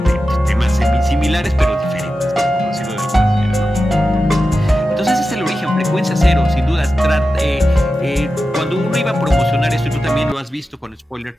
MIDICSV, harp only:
0, 0, Header, 1, 2, 480
1, 0, Start_track
1, 0, Key_signature, -5, "major"
1, 0, Tempo, 769231
1, 45, Time_signature, 4, 2, 24, 8
1, 6438, End_track
2, 0, Start_track
2, 0, Title_t, "Harp"
2, 0, Program_c, 0, 46
2, 0, Note_on_c, 0, 46, 71
2, 0, Note_on_c, 0, 53, 106
2, 0, Note_on_c, 0, 56, 75
2, 0, Note_on_c, 0, 58, 81
2, 41, Note_on_c, 0, 49, 102
2, 76, Note_off_c, 0, 46, 0
2, 76, Note_off_c, 0, 53, 0
2, 76, Note_off_c, 0, 56, 0
2, 173, Note_on_c, 0, 48, 74
2, 196, Note_off_c, 0, 49, 0
2, 273, Note_off_c, 0, 48, 0
2, 280, Note_on_c, 0, 48, 75
2, 416, Note_on_c, 0, 56, 99
2, 515, Note_off_c, 0, 48, 0
2, 522, Note_on_c, 0, 48, 78
2, 649, Note_off_c, 0, 48, 0
2, 657, Note_on_c, 0, 48, 69
2, 755, Note_off_c, 0, 56, 0
2, 763, Note_on_c, 0, 56, 71
2, 889, Note_off_c, 0, 56, 0
2, 897, Note_on_c, 0, 56, 71
2, 1005, Note_on_c, 0, 60, 86
2, 1140, Note_on_c, 0, 53, 86
2, 1245, Note_on_c, 0, 49, 98
2, 1276, Note_off_c, 0, 48, 0
2, 1276, Note_off_c, 0, 53, 0
2, 1282, Note_off_c, 0, 60, 0
2, 1378, Note_on_c, 0, 48, 78
2, 1396, Note_off_c, 0, 49, 0
2, 1474, Note_off_c, 0, 48, 0
2, 1482, Note_on_c, 0, 48, 85
2, 1610, Note_off_c, 0, 56, 0
2, 1618, Note_on_c, 0, 56, 102
2, 1718, Note_off_c, 0, 48, 0
2, 1726, Note_on_c, 0, 48, 81
2, 1805, Note_off_c, 0, 58, 0
2, 1849, Note_off_c, 0, 48, 0
2, 1857, Note_on_c, 0, 48, 79
2, 1956, Note_off_c, 0, 56, 0
2, 1963, Note_on_c, 0, 56, 81
2, 1996, Note_off_c, 0, 48, 0
2, 2094, Note_off_c, 0, 56, 0
2, 2101, Note_on_c, 0, 56, 78
2, 2203, Note_on_c, 0, 60, 76
2, 2336, Note_on_c, 0, 54, 91
2, 2445, Note_on_c, 0, 51, 110
2, 2476, Note_off_c, 0, 54, 0
2, 2476, Note_off_c, 0, 56, 0
2, 2580, Note_on_c, 0, 48, 64
2, 2596, Note_off_c, 0, 51, 0
2, 2678, Note_off_c, 0, 48, 0
2, 2686, Note_on_c, 0, 48, 71
2, 2821, Note_on_c, 0, 56, 92
2, 2918, Note_off_c, 0, 48, 0
2, 2925, Note_on_c, 0, 48, 81
2, 3055, Note_off_c, 0, 48, 0
2, 3063, Note_on_c, 0, 48, 68
2, 3164, Note_off_c, 0, 56, 0
2, 3172, Note_on_c, 0, 56, 75
2, 3297, Note_off_c, 0, 56, 0
2, 3305, Note_on_c, 0, 56, 74
2, 3406, Note_off_c, 0, 60, 0
2, 3409, Note_on_c, 0, 60, 87
2, 3543, Note_on_c, 0, 54, 106
2, 3648, Note_on_c, 0, 51, 105
2, 3676, Note_off_c, 0, 48, 0
2, 3676, Note_off_c, 0, 54, 0
2, 3676, Note_off_c, 0, 56, 0
2, 3785, Note_on_c, 0, 48, 83
2, 3796, Note_off_c, 0, 51, 0
2, 3882, Note_off_c, 0, 48, 0
2, 3889, Note_on_c, 0, 48, 82
2, 4024, Note_on_c, 0, 56, 99
2, 4122, Note_off_c, 0, 48, 0
2, 4129, Note_on_c, 0, 48, 79
2, 4255, Note_off_c, 0, 48, 0
2, 4262, Note_on_c, 0, 48, 67
2, 4361, Note_off_c, 0, 56, 0
2, 4368, Note_on_c, 0, 56, 79
2, 4495, Note_off_c, 0, 56, 0
2, 4502, Note_on_c, 0, 56, 71
2, 4607, Note_off_c, 0, 60, 0
2, 4609, Note_on_c, 0, 60, 78
2, 4740, Note_on_c, 0, 53, 92
2, 4848, Note_on_c, 0, 49, 99
2, 4876, Note_off_c, 0, 48, 0
2, 4876, Note_off_c, 0, 53, 0
2, 4885, Note_off_c, 0, 60, 0
2, 4986, Note_on_c, 0, 48, 68
2, 4996, Note_off_c, 0, 49, 0
2, 5089, Note_on_c, 0, 53, 73
2, 5217, Note_off_c, 0, 48, 0
2, 5224, Note_on_c, 0, 48, 69
2, 5236, Note_off_c, 0, 53, 0
2, 5327, Note_on_c, 0, 61, 85
2, 5466, Note_on_c, 0, 53, 92
2, 5570, Note_on_c, 0, 49, 102
2, 5596, Note_off_c, 0, 48, 0
2, 5596, Note_off_c, 0, 53, 0
2, 5703, Note_on_c, 0, 53, 78
2, 5805, Note_on_c, 0, 46, 80
2, 5836, Note_off_c, 0, 49, 0
2, 5836, Note_off_c, 0, 53, 0
2, 5836, Note_off_c, 0, 56, 0
2, 5934, Note_off_c, 0, 46, 0
2, 5942, Note_on_c, 0, 46, 72
2, 6050, Note_on_c, 0, 56, 73
2, 6173, Note_off_c, 0, 56, 0
2, 6180, Note_on_c, 0, 56, 73
2, 6289, Note_on_c, 0, 58, 83
2, 6438, Note_off_c, 0, 46, 0
2, 6438, Note_off_c, 0, 56, 0
2, 6438, Note_off_c, 0, 58, 0
2, 6438, Note_off_c, 0, 61, 0
2, 6438, End_track
0, 0, End_of_file